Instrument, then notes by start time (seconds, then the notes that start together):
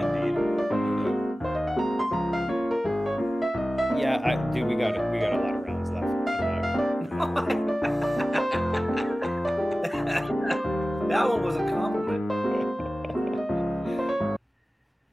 grand piano
Already playing: A#1 D3
0.03 D5
0.22 F4
0.35 G3 A3 D4 D#4 F4 A#4
0.58 D5
0.70 G#2 C4 C5
1.04 G#3 A#3 C4 F#4
1.40 D#2
1.44 C5
1.55 D#5
1.67 F#5
1.76 G#3 A#3 C4 F#4 A#5
1.99 C6
2.11 C#2 F3 A#5
2.33 F5
2.48 A#3 C#4 F4 C#5
2.71 A#4
2.84 G#1 G#4
3.06 C#5
3.18 A#3 C#4 F4
3.42 E5
3.54 C2 D#5
3.78 E5
3.90 A#3 C4 D4 D#4
3.94 D#5
4.25 B1 D#3
4.61 A3 B3 D#4 F4
4.85 D#5
4.97 A#1 D5
5.21 D#5
5.31 A#3 C4 D4 G4 D5
5.67 F1
6.01 A#3 C4 D4 G4
6.27 F5
6.39 F1 E5
6.63 F5
6.74 A#3 C4 D4 G4
6.79 D5
7.11 F2
7.46 A3 C#4 D#4 F4
7.68 D5
7.82 A#1 D3
8.03 D5
8.16 A#3 C4 D4 G4
8.38 C5
8.53 F1 F2
8.73 A4
8.88 A#3 C4 D4 G4
9.10 A#4
9.22 F2 C5
9.45 D5
9.57 G#3 D#4 F4 G4
9.93 A#1 D3
10.29 G#3 A#3 C4 D4 G4
10.51 C5
10.64 D#2 G3
11.00 G3 A3 D4 D#4 F4
11.24 A#4
11.35 A#1 D3
11.59 G4
11.72 G3 A3 D4 D#4 F4
11.94 A4
12.07 G#2 A#4
12.30 C5
12.44 G#3 A#3 C4 F#4
12.79 D#2
13.14 G#3 A#3 C4 F#4
13.38 D#5
13.49 C#2 F3
13.85 A#3 C#4 F4
13.99 C5
14.09 C#5
14.20 G#1 G#2